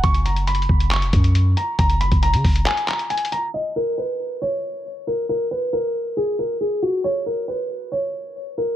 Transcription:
0.04 808-style bass F#1, grand piano C#6, kick, closed hi-hat
0.14 closed hi-hat
0.25 grand piano A#5, closed hi-hat
0.36 closed hi-hat
0.47 grand piano B5, closed hi-hat
0.55 closed hi-hat
0.62 closed hi-hat
0.69 808-style bass F#1, kick
0.80 closed hi-hat
0.91 grand piano C#6, clap, closed hi-hat
1.02 808-style bass F1, closed hi-hat
1.13 808-style bass F#2, kick, closed hi-hat
1.24 closed hi-hat
1.35 closed hi-hat
1.57 grand piano A#5, closed hi-hat
1.79 808-style bass F#1, grand piano A#5, kick, closed hi-hat
1.90 closed hi-hat
2.01 grand piano B5, closed hi-hat
2.12 808-style bass F#1, kick, closed hi-hat
2.23 grand piano A#5, closed hi-hat
2.34 808-style bass C#3, closed hi-hat
2.44 808-style bass F#1, kick, open hi-hat
2.56 closed hi-hat
2.66 grand piano G#5, clap, closed hi-hat
2.77 closed hi-hat
2.88 grand piano A#5, clap, closed hi-hat
2.99 closed hi-hat
3.10 grand piano G#5, closed hi-hat
3.17 closed hi-hat
3.25 closed hi-hat
3.32 grand piano A#5, closed hi-hat
3.54 grand piano D#5
3.76 grand piano A#4
3.98 grand piano B4
4.42 grand piano C#5
5.07 grand piano A#4
5.29 grand piano A#4
5.51 grand piano B4
5.73 grand piano A#4
6.17 grand piano G#4
6.39 grand piano A#4
6.61 grand piano G#4
6.82 grand piano F#4
7.04 grand piano C#5
7.26 grand piano A#4
7.48 grand piano B4
7.92 grand piano C#5
8.58 grand piano A#4

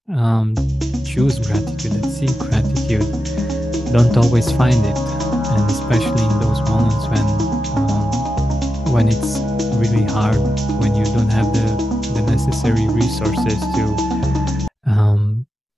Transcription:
0.56 analog synth bass C#2, synth drone C#3 G#3, analog synth pad E3 D#4 C#5, synth pluck C#4, closed hi-hat, shaker
0.69 shaker
0.81 synth pluck E4, closed hi-hat, shaker
0.94 synth pluck B3, closed hi-hat, shaker
1.05 closed hi-hat, shaker
1.18 synth pluck G#3, shaker
1.29 synth pluck C#4, closed hi-hat, shaker
1.42 closed hi-hat, shaker
1.54 synth pluck E4, closed hi-hat, shaker
1.67 synth pluck B3, shaker
1.79 closed hi-hat, shaker
1.91 synth pluck G#3, closed hi-hat, shaker
2.03 synth pluck C#4, closed hi-hat, shaker
2.16 shaker
2.27 synth pluck E4, closed hi-hat, shaker
2.39 synth pluck B3, closed hi-hat, shaker
2.52 analog synth bass C#2, closed hi-hat, shaker
2.64 synth pluck G#3, shaker
2.76 synth pluck C#4, closed hi-hat, shaker
2.88 closed hi-hat, shaker
3.01 synth pluck E4, closed hi-hat, shaker
3.13 synth pluck B3, shaker
3.25 closed hi-hat, shaker
3.38 synth pluck G#3, closed hi-hat, shaker
3.50 synth pluck C#4, closed hi-hat, shaker
3.62 shaker
3.73 synth pluck E4, closed hi-hat, shaker
3.86 synth pluck B3, closed hi-hat, shaker
3.98 closed hi-hat, shaker
4.11 synth pluck G#3, shaker
4.22 synth pluck C#4, closed hi-hat, shaker
4.35 closed hi-hat, shaker
4.47 analog synth bass C#2, synth pluck E4, closed hi-hat, shaker
4.59 synth pluck B3, shaker
4.71 closed hi-hat, shaker
4.84 synth pluck G#3, closed hi-hat, shaker
4.96 synth pluck C#4, closed hi-hat, shaker
5.08 shaker
5.20 synth pluck E4, closed hi-hat, shaker
5.32 synth pluck B3, closed hi-hat, shaker
5.44 closed hi-hat, shaker
5.57 synth pluck G#3, shaker
5.69 synth pluck C#4, closed hi-hat, shaker
5.80 closed hi-hat, shaker
5.93 synth pluck E4, closed hi-hat, shaker
6.06 synth pluck B3, shaker
6.17 closed hi-hat, shaker
6.30 synth pluck G#3, closed hi-hat, shaker
6.42 analog synth bass C#2, synth pluck C#4, closed hi-hat, shaker
6.54 shaker
6.66 synth pluck E4, closed hi-hat, shaker
6.79 synth pluck B3, closed hi-hat, shaker
6.90 closed hi-hat, shaker
7.03 synth pluck G#3, shaker
7.16 synth pluck C#4, closed hi-hat, shaker
7.27 closed hi-hat, shaker
7.39 synth pluck E4, closed hi-hat, shaker
7.52 synth pluck B3, shaker
7.64 closed hi-hat, shaker
7.76 synth pluck C#4, closed hi-hat, shaker
7.89 synth pluck G#3, closed hi-hat, shaker
8.01 shaker
8.13 synth pluck B3, closed hi-hat, shaker
8.25 synth pluck D#4, closed hi-hat, shaker
8.37 analog synth bass C#2, analog synth pad G#3 E4 B4, closed hi-hat, shaker
8.50 synth pluck D#4, shaker
8.62 synth pluck C#4, closed hi-hat, shaker
8.74 closed hi-hat, shaker
8.86 synth pluck E4, closed hi-hat, shaker
8.99 synth pluck B3, shaker
9.11 closed hi-hat, shaker
9.23 synth pluck D#4, closed hi-hat, shaker
9.35 synth pluck C#4, closed hi-hat, shaker
9.48 shaker
9.59 synth pluck E4, closed hi-hat, shaker
9.72 synth pluck B3, closed hi-hat, shaker
9.84 closed hi-hat, shaker
9.96 synth pluck D#4, shaker
10.08 synth pluck C#4, closed hi-hat, shaker
10.21 closed hi-hat, shaker
10.32 analog synth bass C#2, synth pluck E4, closed hi-hat, shaker
10.45 synth pluck B3, shaker
10.57 closed hi-hat, shaker
10.68 synth pluck D#4, closed hi-hat, shaker
10.81 synth pluck C#4, closed hi-hat, shaker
10.94 shaker
11.05 synth pluck E4, closed hi-hat, shaker
11.18 synth pluck B3, closed hi-hat, shaker
11.30 closed hi-hat, shaker
11.42 synth pluck D#4, shaker
11.54 synth pluck C#4, closed hi-hat, shaker
11.67 closed hi-hat, shaker
11.79 synth pluck E4, closed hi-hat, shaker
11.91 synth pluck B3, shaker
12.03 closed hi-hat, shaker
12.15 synth pluck D#4, closed hi-hat, shaker
12.27 analog synth bass C#2, analog synth pad F#3 A5, synth pluck C#4, closed hi-hat, shaker
12.39 shaker
12.52 synth pluck E4, closed hi-hat, shaker
12.64 synth pluck B3, closed hi-hat, shaker
12.76 closed hi-hat, shaker
12.89 synth pluck D#4, shaker
13.01 synth pluck C#4, closed hi-hat, shaker
13.13 closed hi-hat, shaker
13.25 synth pluck E4, closed hi-hat, shaker
13.37 synth pluck B3, shaker
13.50 closed hi-hat, shaker
13.62 synth pluck D#4, closed hi-hat, shaker
13.74 synth pluck C#4, closed hi-hat, shaker
13.86 shaker
13.98 synth pluck E4, closed hi-hat, shaker
14.10 synth pluck B3, closed hi-hat, shaker
14.23 analog synth bass C#2, closed hi-hat, shaker
14.35 synth pluck D#4, closed hi-hat, shaker
14.47 synth pluck C#4, closed hi-hat, shaker
14.60 closed hi-hat, shaker

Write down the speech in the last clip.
um choose gratitude that seek gratitude don't always find it. And especially in those moments when um when it's really hard when you don't have the the necessary resources to um,